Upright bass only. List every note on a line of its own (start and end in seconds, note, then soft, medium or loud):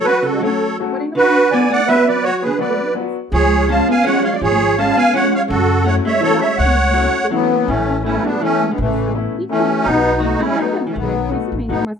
3.32 3.79 C#2 loud
4.42 4.89 G#1 medium
5.50 5.97 F#2 loud
6.59 7.06 C#2 loud
7.68 8.16 A1 medium
8.78 9.25 A1 loud
9.86 10.34 B1 loud
10.96 11.32 B1 medium
11.52 11.67 A1 medium
11.70 11.85 G#1 medium